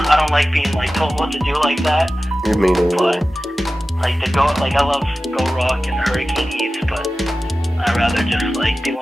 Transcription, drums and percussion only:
0.05 clap loud
0.20 closed hi-hat medium
0.28 closed hi-hat loud
0.42 closed hi-hat medium
0.65 snare medium
0.73 kick loud
0.73 closed hi-hat loud
0.87 clap medium
0.87 closed hi-hat medium
0.95 clap loud
1.10 kick loud
1.10 closed hi-hat soft
1.18 closed hi-hat loud
1.32 closed hi-hat medium
1.41 kick loud
1.55 closed hi-hat soft
1.63 closed hi-hat loud
1.78 snare medium
1.78 closed hi-hat medium
1.86 clap loud
2.00 closed hi-hat soft
2.08 closed hi-hat loud
2.23 closed hi-hat medium
2.45 snare medium
2.53 kick loud
2.53 closed hi-hat loud
2.68 closed hi-hat medium
2.76 clap loud
2.90 closed hi-hat soft
2.99 closed hi-hat loud
3.13 closed hi-hat medium
3.21 kick loud
3.36 closed hi-hat soft
3.44 closed hi-hat loud
3.58 snare medium
3.58 closed hi-hat medium
3.66 clap loud
3.81 closed hi-hat medium
3.89 closed hi-hat loud
4.03 closed hi-hat medium
4.26 snare medium
4.34 kick loud
4.34 closed hi-hat loud
4.48 clap medium
4.48 closed hi-hat medium
4.57 clap loud
4.71 kick loud
4.71 closed hi-hat soft
4.79 closed hi-hat loud
4.94 closed hi-hat medium
5.02 kick loud
5.16 closed hi-hat soft
5.24 closed hi-hat loud
5.39 snare medium
5.39 closed hi-hat medium
5.47 clap loud
5.61 closed hi-hat soft
5.69 closed hi-hat loud
5.84 closed hi-hat medium
6.06 snare medium
6.14 kick loud
6.14 closed hi-hat loud
6.29 closed hi-hat medium
6.37 clap loud
6.51 closed hi-hat medium
6.59 closed hi-hat loud
6.74 closed hi-hat medium
6.82 kick loud
6.97 closed hi-hat soft
7.05 closed hi-hat loud
7.19 snare medium
7.19 closed hi-hat medium
7.27 clap loud
7.42 closed hi-hat medium
7.50 closed hi-hat loud
7.64 closed hi-hat medium
7.87 snare medium
7.95 kick loud
7.95 closed hi-hat loud
8.09 clap medium
8.09 closed hi-hat medium
8.18 clap loud
8.32 kick loud
8.32 closed hi-hat medium
8.40 closed hi-hat loud
8.55 closed hi-hat medium
8.63 kick loud
8.77 closed hi-hat soft
8.85 closed hi-hat loud

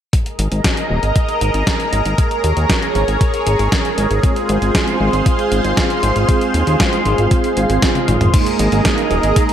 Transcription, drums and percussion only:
0.13 kick loud
0.13 closed hi-hat medium
0.26 closed hi-hat soft
0.39 closed hi-hat medium
0.52 closed hi-hat soft
0.64 kick loud
0.64 snare loud
0.64 closed hi-hat medium
0.77 closed hi-hat soft
1.03 closed hi-hat soft
1.16 kick loud
1.16 closed hi-hat medium
1.29 closed hi-hat soft
1.41 closed hi-hat medium
1.54 closed hi-hat soft
1.67 kick medium
1.67 snare loud
1.67 closed hi-hat medium
1.80 closed hi-hat soft
1.93 closed hi-hat medium
2.06 closed hi-hat soft
2.18 kick loud
2.18 closed hi-hat medium
2.31 closed hi-hat soft
2.44 closed hi-hat medium
2.57 closed hi-hat soft
2.70 kick loud
2.70 snare loud
2.70 closed hi-hat medium
2.82 closed hi-hat soft
2.95 closed hi-hat soft
3.08 closed hi-hat soft
3.21 kick loud
3.21 closed hi-hat medium
3.34 closed hi-hat soft
3.47 closed hi-hat medium
3.59 closed hi-hat soft
3.72 kick loud
3.72 snare loud
3.72 closed hi-hat medium
3.85 closed hi-hat soft
3.98 closed hi-hat medium
4.11 closed hi-hat soft
4.23 kick loud
4.23 closed hi-hat medium
4.36 closed hi-hat soft
4.49 closed hi-hat medium
4.62 closed hi-hat soft
4.75 kick loud
4.75 snare loud
4.75 closed hi-hat medium
4.88 closed hi-hat soft
5.13 closed hi-hat soft
5.26 kick loud
5.26 closed hi-hat medium
5.39 closed hi-hat soft
5.52 closed hi-hat medium
5.64 closed hi-hat soft
5.77 kick loud
5.77 snare loud
5.77 closed hi-hat medium
5.90 closed hi-hat soft
6.03 closed hi-hat medium
6.16 closed hi-hat soft
6.29 kick loud
6.29 closed hi-hat medium
6.41 closed hi-hat soft
6.54 closed hi-hat medium
6.67 closed hi-hat soft
6.80 kick loud
6.80 snare loud
6.80 closed hi-hat medium
6.93 closed hi-hat soft
7.06 closed hi-hat soft
7.18 closed hi-hat soft
7.31 kick loud
7.31 closed hi-hat medium
7.44 closed hi-hat soft
7.57 closed hi-hat medium
7.70 closed hi-hat soft
7.82 kick loud
7.82 snare loud
7.82 closed hi-hat medium
7.95 closed hi-hat soft
7.95 high tom soft
8.08 closed hi-hat medium
8.08 mid tom medium
8.21 closed hi-hat soft
8.21 mid tom medium
8.34 kick loud
8.34 closed hi-hat medium
8.34 crash medium
8.46 closed hi-hat soft
8.59 closed hi-hat medium
8.72 closed hi-hat soft
8.85 kick loud
8.85 snare loud
8.85 closed hi-hat medium
8.98 closed hi-hat soft
9.11 closed hi-hat soft
9.23 closed hi-hat soft
9.36 kick loud
9.36 closed hi-hat medium
9.49 closed hi-hat soft

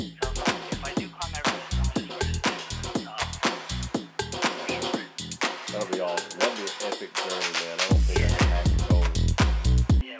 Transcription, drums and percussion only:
0.22 cross-stick medium
0.22 open hi-hat loud
0.22 tambourine medium
0.36 snare soft
0.36 closed hi-hat medium
0.47 kick loud
0.47 snare loud
0.47 clap loud
0.47 closed hi-hat medium
0.47 tambourine medium
0.60 snare soft
0.72 kick medium
0.72 open hi-hat medium
0.72 tambourine medium
0.85 snare soft
0.85 closed hi-hat medium
0.97 kick loud
0.97 closed hi-hat medium
0.97 tambourine medium
1.22 open hi-hat loud
1.22 tambourine medium
1.35 closed hi-hat medium
1.46 kick loud
1.46 snare loud
1.46 clap loud
1.46 closed hi-hat medium
1.46 tambourine medium
1.71 open hi-hat medium
1.71 tambourine medium
1.84 closed hi-hat medium
1.95 kick loud
1.95 closed hi-hat medium
1.95 tambourine medium
2.09 snare soft
2.21 cross-stick medium
2.21 open hi-hat loud
2.21 tambourine medium
2.34 closed hi-hat medium
2.45 kick loud
2.45 snare loud
2.45 clap loud
2.45 closed hi-hat soft
2.45 tambourine medium
2.58 closed hi-hat soft
2.70 open hi-hat loud
2.70 tambourine medium
2.83 snare medium
2.83 closed hi-hat medium
2.95 kick loud
2.95 closed hi-hat medium
2.95 tambourine medium
3.20 clap medium
3.20 open hi-hat loud
3.20 tambourine medium
3.33 closed hi-hat medium
3.44 kick loud
3.44 snare loud
3.44 clap loud
3.44 closed hi-hat soft
3.44 tambourine medium
3.69 open hi-hat medium
3.69 tambourine medium
3.83 closed hi-hat medium
3.94 kick loud
3.94 closed hi-hat medium
3.94 tambourine medium
4.19 cross-stick medium
4.19 open hi-hat loud
4.19 tambourine medium
4.32 snare medium
4.32 closed hi-hat medium
4.44 kick loud
4.44 snare loud
4.44 clap loud
4.44 closed hi-hat soft
4.44 tambourine medium
4.57 snare soft
4.69 kick medium
4.69 snare loud
4.69 open hi-hat loud
4.69 tambourine medium
4.82 snare loud
4.82 closed hi-hat medium
4.82 tambourine medium
4.94 kick loud
4.94 closed hi-hat medium
4.94 tambourine medium
5.18 open hi-hat loud
5.18 tambourine medium
5.31 closed hi-hat medium
5.43 kick loud
5.43 snare loud
5.43 clap loud
5.43 closed hi-hat medium
5.43 tambourine medium
5.67 open hi-hat medium
5.67 tambourine medium
5.81 closed hi-hat medium
5.93 kick loud
5.93 closed hi-hat medium
5.93 tambourine medium
6.06 snare soft
6.17 cross-stick medium
6.17 open hi-hat loud
6.17 tambourine medium
6.31 closed hi-hat medium
6.42 kick loud
6.42 snare loud
6.42 clap loud
6.42 closed hi-hat soft
6.42 tambourine medium
6.56 closed hi-hat soft
6.67 open hi-hat loud
6.67 tambourine medium
6.80 snare medium
6.80 closed hi-hat medium
6.92 kick loud
6.92 closed hi-hat soft
6.92 tambourine loud
7.17 snare loud
7.17 clap medium
7.17 open hi-hat loud
7.17 tambourine medium
7.30 snare medium
7.30 closed hi-hat medium
7.30 tambourine medium
7.41 snare medium
7.55 snare medium
7.79 snare medium
7.91 kick loud
7.91 closed hi-hat medium
7.91 crash loud
7.91 tambourine medium
8.16 cross-stick medium
8.16 open hi-hat loud
8.16 tambourine medium
8.29 snare medium
8.29 closed hi-hat medium
8.40 kick loud
8.40 snare loud
8.40 clap loud
8.40 closed hi-hat medium
8.40 tambourine medium
8.54 snare soft
8.66 kick medium
8.66 open hi-hat loud
8.66 tambourine medium
8.79 snare soft
8.79 closed hi-hat medium
8.90 kick loud
8.90 closed hi-hat medium
8.90 tambourine medium
9.03 clap soft
9.15 open hi-hat loud
9.15 tambourine medium
9.28 closed hi-hat medium
9.40 kick loud
9.40 snare loud
9.40 clap loud
9.40 closed hi-hat medium
9.40 tambourine medium
9.64 open hi-hat medium
9.64 tambourine medium
9.78 closed hi-hat medium
9.89 kick loud
9.89 closed hi-hat medium
9.89 tambourine loud

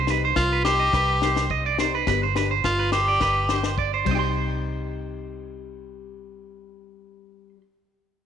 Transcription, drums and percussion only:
0.07 snare medium
0.36 kick medium
0.36 snare medium
0.65 snare medium
0.93 kick medium
0.93 snare medium
1.22 snare medium
1.36 snare medium
1.50 kick medium
1.79 snare medium
2.07 kick medium
2.07 snare medium
2.36 snare medium
2.64 kick medium
2.64 snare medium
2.92 snare medium
3.21 kick medium
3.21 snare medium
3.49 snare medium
3.63 snare medium
3.78 kick medium
4.06 kick medium
4.06 crash medium

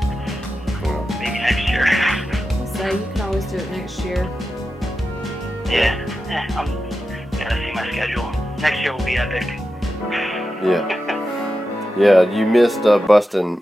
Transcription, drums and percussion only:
0.02 kick loud
0.02 closed hi-hat medium
0.02 tambourine medium
0.27 snare loud
0.27 closed hi-hat medium
0.27 tambourine medium
0.43 clap medium
0.43 closed hi-hat medium
0.43 tambourine medium
0.67 kick medium
0.67 snare loud
0.67 closed hi-hat medium
0.67 tambourine medium
0.85 kick loud
0.85 closed hi-hat loud
0.85 tambourine medium
1.09 snare loud
1.09 closed hi-hat medium
1.09 tambourine medium
1.26 clap loud
1.26 closed hi-hat medium
1.26 tambourine loud
1.50 kick loud
1.50 snare loud
1.50 closed hi-hat medium
1.50 tambourine medium
1.67 kick loud
1.67 closed hi-hat medium
1.67 tambourine medium
1.92 snare loud
1.92 closed hi-hat medium
1.92 tambourine medium
2.09 clap medium
2.09 closed hi-hat medium
2.09 tambourine medium
2.33 kick medium
2.33 snare loud
2.33 closed hi-hat medium
2.33 tambourine soft
2.50 kick loud
2.50 closed hi-hat loud
2.50 tambourine medium
2.74 snare loud
2.74 closed hi-hat medium
2.74 tambourine medium
2.91 clap loud
2.91 closed hi-hat medium
2.91 tambourine medium
3.16 kick medium
3.16 snare loud
3.16 closed hi-hat medium
3.16 tambourine medium
3.33 kick loud
3.33 crash medium
3.57 snare medium
3.57 closed hi-hat medium
3.74 closed hi-hat medium
3.98 kick medium
3.98 snare medium
3.98 closed hi-hat medium
4.16 kick loud
4.16 closed hi-hat medium
4.39 snare medium
4.39 closed hi-hat medium
4.57 closed hi-hat medium
4.81 kick medium
4.81 snare loud
4.81 closed hi-hat medium
4.99 kick loud
4.99 closed hi-hat medium
5.24 snare medium
5.24 closed hi-hat medium
5.41 closed hi-hat medium
5.65 kick medium
5.65 snare medium
5.65 closed hi-hat medium
5.83 kick loud
5.83 closed hi-hat medium
6.07 snare loud
6.07 closed hi-hat medium
6.24 closed hi-hat medium
6.49 kick medium
6.49 snare medium
6.49 closed hi-hat medium
6.66 kick medium
6.66 closed hi-hat medium
6.91 snare medium
6.91 closed hi-hat medium
7.08 closed hi-hat medium
7.32 kick medium
7.32 snare loud
7.32 closed hi-hat medium
7.50 kick loud
7.50 closed hi-hat medium
7.74 snare medium
7.74 closed hi-hat medium
7.92 closed hi-hat medium
8.16 kick medium
8.16 snare medium
8.16 closed hi-hat medium
8.33 kick loud
8.33 closed hi-hat medium
8.58 snare medium
8.58 closed hi-hat medium
8.75 closed hi-hat medium
8.99 kick medium
8.99 snare loud
8.99 closed hi-hat medium
9.17 kick medium
9.17 closed hi-hat medium
9.40 snare medium
9.40 closed hi-hat medium
9.58 closed hi-hat medium
9.82 kick medium
9.82 snare loud
9.82 closed hi-hat medium

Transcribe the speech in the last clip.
Well, Maybe next year. So you could always do it next year. Yeah. Yeah. I'm gotta see my schedule. Next year will be epic. yeah, yeah. You missed uh, busting